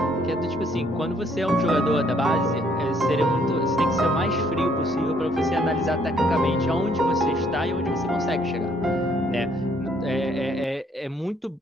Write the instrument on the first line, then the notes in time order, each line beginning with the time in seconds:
grand piano
Already playing: F1 F2 C3 F3 A3 A#4 A#5
0.00 D#4 C5 A5 C6
0.18 F4
0.37 D#4
0.56 A3
0.73 A#2
0.92 F3
1.11 A#3
1.30 C#4
1.48 A#1 A#2 C#5 C#6
1.68 G3 D#5 D#6
1.88 A#3
2.08 C#4
2.25 G4 C#5 A#5 C#6
2.45 A#4
2.64 G4
2.82 C#4
3.01 C3 C5 C6
3.21 E3 A#4 A#5
3.41 G3
3.59 C#4
3.78 F1 F2 C5 C6
3.98 C3 D#5 D#6
4.18 F3
4.38 G#3
4.57 C4 C#5 C#6
4.77 F4
4.97 G#4
5.16 F4
5.36 E2 G4 G5
5.57 E3 G#4 G#5
5.78 G3
5.97 A#3
6.18 F1 F2 A#4 A#5
6.37 C3 C5 C6
6.59 F3
6.79 G#3
6.99 C4 A#4 A#5
7.21 F4 G#4 G#5
7.42 C4
7.63 G#3
7.86 A#1 G4 G5
8.09 F2 F4 F5
8.35 F3
8.59 G#3
8.81 C2 F4 C5 F5
9.11 G2
9.37 C3
9.62 G3
9.86 C4 E4 C5 E5
10.13 G3
10.37 C4
10.61 G3